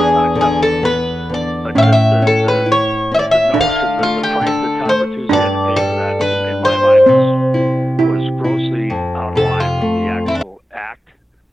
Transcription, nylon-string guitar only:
Already playing: E2
0.36 D3
0.83 B3
1.29 D3
1.76 A2
2.22 C#4
2.66 E4
3.11 C#4
3.53 D3
3.99 A3
4.41 D3
4.85 A3
5.31 G2
5.76 G3
6.19 D4
6.64 G3
7.09 C3
7.54 E4
7.99 G4
8.44 E4
8.90 F2
9.35 C3
9.81 A3
10.26 C4

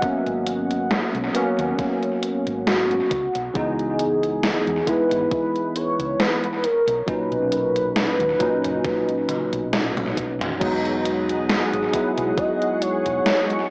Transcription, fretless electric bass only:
0.26 G#1
1.14 B1
1.59 D#2
2.47 G#1
3.11 C#2
3.35 B1
3.55 C#2
4.67 E2
5.11 G#1
6.00 C#2
6.88 B1
7.32 B1
8.20 D#2
8.64 F#1
9.53 B1
9.97 B1
10.61 E1
11.73 G#1
12.18 B1
13.06 E1

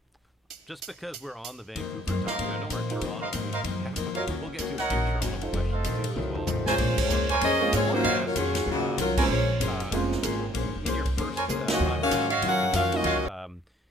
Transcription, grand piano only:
2.90 D#4 F4 A#4 C5
4.15 F4 F#4 A#4 C#5
5.41 D#4 F4 A4 C5
6.16 E4 F#4 A#4 C#5
6.35 D#4 F4 A4 C5
7.61 G#3 A#3 C4 C#4 F4
7.92 F#3 A#3 C#4 D#4 F4
9.18 G#3 A#3 C4 C#4 F4
9.92 G#3 A#3 C4 C#4 F4
11.68 F#3 A#3 C#4 D#4 F4
12.92 F#3 A#3 C#4 D#4 F4

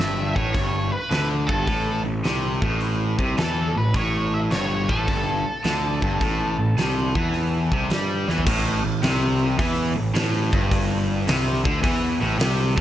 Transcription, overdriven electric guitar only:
Already playing: G2
0.36 A2
0.54 G2
1.11 D3
1.48 G2
1.66 A2
2.05 A2
2.24 C3
2.63 A2
3.19 C3
3.38 E3
3.76 A2
3.94 A2
4.50 G2
4.89 A2
5.07 G2
5.64 D3
6.02 G2
6.21 A2
6.59 A2
6.78 C3
7.16 E3
7.73 C3
7.91 G3
8.28 E3
8.47 A2
8.85 A2
9.03 C3
9.59 E3
9.96 A2
10.14 A2
10.52 G2
11.27 C3
11.65 D3
11.83 E3
12.21 A2
12.39 C3
12.77 A2

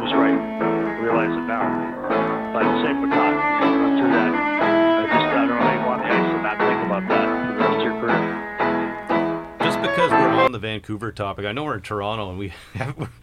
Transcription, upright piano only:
0.05 D#2
0.11 E2 E3 A3 C#4 A4
0.60 E2 E3 A3 C#4 A4
1.09 E2 E3 G#3 B3 G#4
1.60 B1 B2 E3 G#3 B3 G#4
1.92 F#1
1.97 G1
2.03 G#1
2.09 A1 A2 E3 B3 C#4 A4
2.61 E1 E2 E3 B3 C#4 A4
3.11 D2 D3 E3 A3 D4 A4
3.61 A1 A2 E3 A3 D4 A4
3.93 C#2
3.99 D2
4.04 D#2
4.10 E2 E3 G#3 B3 G#4
4.60 B1 B2 E3 G#3 B3 G#4
5.10 D#2 D#3 A3 B3 F#4
5.60 D#2 D#3 A3 B3 F#4
5.92 C#2
5.98 D2
6.04 D#2
6.09 E2 E3 G#3 B3 F#4
6.59 B1 B2 E3 G#3 B3 F#4
7.10 A1 A2 E3 A3 C#4 A4
7.60 E1 E2 E3 A3 C#4 A4
8.09 E2 E3 G#3 B3 G#4
8.59 B1 B2 E3 G#3 B3 G#4
9.09 E2 E3 G#3 B3 G#4
9.60 B1 B2 E3 G#3 B3 G#4
10.09 A1 A2 E3 A3 C4 G4

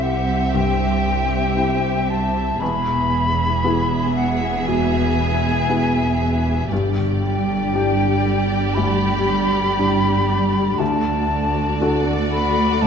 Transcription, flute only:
0.03 F#5
0.55 G5
2.10 A5
2.60 B5
4.16 F#5
4.66 G#5
7.22 G5
8.74 B5
10.78 A5
12.32 B5
12.82 A5

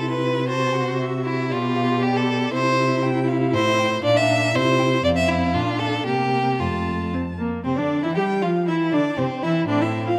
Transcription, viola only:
Already playing: E4
0.48 F#4
1.52 G4
2.53 E4
4.04 D4
4.54 E4
5.05 C4
5.56 D4
6.08 A#3
6.61 A3
7.14 C4
7.39 A#3
7.65 C4
7.78 D4
8.04 E4
8.17 G4
8.43 F4
8.69 E4
8.94 D4
9.19 C4
9.44 E4
9.69 D4
9.81 E4
10.06 F4

